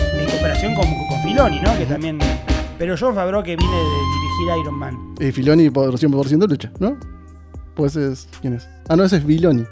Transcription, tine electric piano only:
0.12 F3 D4 D#4 G4
1.24 F3 D4 D#4 G4
1.65 A#3 C4 D#4
2.21 A#3 C4 D#4
2.49 A#3 C4 D#4
3.58 F3 C4 D#4
3.63 G#4

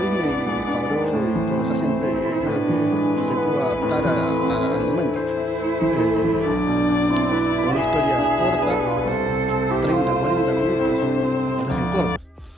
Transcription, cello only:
Already playing: B3
1.13 A3
2.04 E4
2.49 D4
3.16 C4
3.37 B3
3.81 C4
4.71 D4
5.15 E4
6.45 D4
7.11 C4
7.32 E4
7.74 G#4
8.70 A4
8.80 G#4
8.88 F4
8.97 G#4
9.06 A4
9.71 G4
9.93 F4
10.37 E4
11.02 D4
11.24 C4
11.70 F3

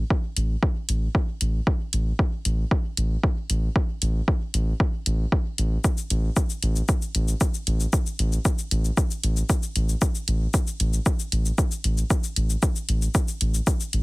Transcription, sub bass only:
0.36 A1
0.89 A1
1.41 A1
1.93 A1
2.45 A1
2.97 A1
3.50 A1
4.02 A1
4.54 A1
5.06 A1
5.58 A1
6.10 A1
6.63 A1
7.15 A1
7.67 A1
8.19 A1
8.71 A1
9.23 A1
9.76 A1
10.28 A1
10.80 A1
11.32 A1
11.84 A1
12.37 A1
12.89 A1
13.41 A1
13.93 A1

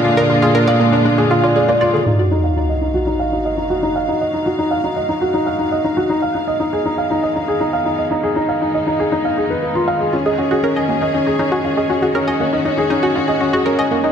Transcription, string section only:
Already playing: D3 G#3 A#3 F4
2.06 D#3 F#3 A#3
4.08 G#3
6.09 D#3 G#3 B3
8.11 D#4
10.13 C#4 G#4
12.15 F#4

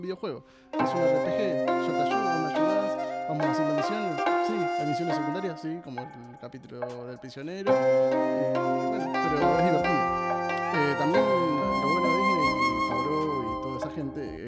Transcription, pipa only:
0.73 D#4
0.79 C4
1.68 F4
2.11 G4
2.56 D#4
3.43 D#4
3.78 G4
3.84 F4
4.18 G4
4.26 F4
5.10 D#4
7.67 C4
8.12 D#4
8.55 F4
9.14 G4
9.36 G4
9.42 F4
9.84 G4
10.49 G4
10.74 A#4
11.14 C5

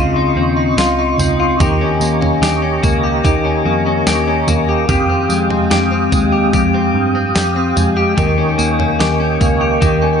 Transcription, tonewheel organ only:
Already playing: F4 D#5 C6 C#6
1.61 G4 A#5
4.88 G4 F5 G5 D#6
8.18 A#4 D#5 C#6

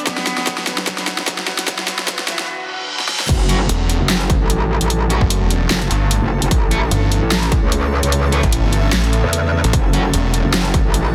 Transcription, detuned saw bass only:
3.69 E1
5.21 F#1
5.41 E1
5.91 G1
6.91 G1
8.43 A1
8.64 G1
8.93 A1
9.64 A1
10.14 E1

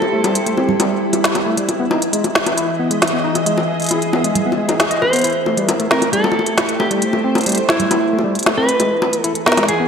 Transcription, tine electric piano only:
0.13 A3
0.24 G3
0.46 A3
0.58 C4
0.80 G3
1.24 E4
1.46 A3
1.58 G3
1.80 B3
1.91 D#4
2.13 G#3
2.57 E4
2.80 B3
2.91 G#3
3.13 B3
3.24 D#4
3.46 G#3
3.91 E4
4.13 B3
4.24 G#3
4.46 B3
4.57 G#3
4.68 D#4
4.80 G#4
4.91 D#5
5.02 B4
5.13 B3
5.24 E4
5.46 A3
5.57 G3
5.80 A3
5.91 C4
6.13 G3
6.57 E4
6.80 A3
6.91 G3
7.13 A3
7.24 C4
7.46 G3
7.91 E4
8.13 A3
8.24 G3
8.46 A3
8.58 C4
8.80 G#3
9.24 E4
9.46 B3
9.58 G#3
9.80 B3

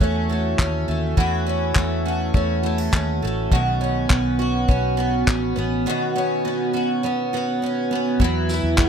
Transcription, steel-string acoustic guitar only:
Already playing: E3 C#4 F#4
0.01 A3
0.30 F#4
0.59 C#4
0.89 A3
1.18 E3
1.48 A3
1.76 F#4
2.06 C#4
2.35 A3
2.64 E4
2.78 F#4
2.92 C#4
3.22 A3
3.52 D#3
3.81 B3
4.10 F#4
4.40 C#4
4.69 B3
4.99 F#4
5.27 C#4
5.57 B3
5.86 D#3
6.16 B3
6.45 F#4
6.73 C#4
7.04 B3
7.33 F#4
7.62 C#4
7.91 B3
8.20 F#3
8.49 E4
8.78 G#4

